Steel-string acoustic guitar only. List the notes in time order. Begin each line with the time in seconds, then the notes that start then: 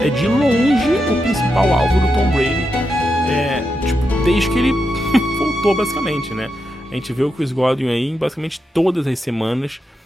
0.23 D3 F#3 A3 C#4 F#4
0.51 D3 F#3 A3 C#4 F#4
0.79 E3 B3 D4 G#4
0.95 B3 D4 G#4
1.07 E3 B3 D4 G#4
1.34 E3 B3 D4 G#4
1.63 E3 B3 D4 G#4
1.90 C#3 E3 B3 C#4 G#4
2.07 B3 C#4 G#4
2.17 C#3 E3 B3 C#4 G#4
2.46 C#3 E3 B3 C#4 G#4
2.73 C#3 E3 B3 C#4 G#4
3.00 E3 B3 D4 G#4
3.15 B3 D4 G#4
3.27 E3 B3 D4 G#4
3.55 E3 B3 D4 G#4
3.82 E3 B3 D4 G#4
4.09 A2 E3 G3 C#4 E4 A4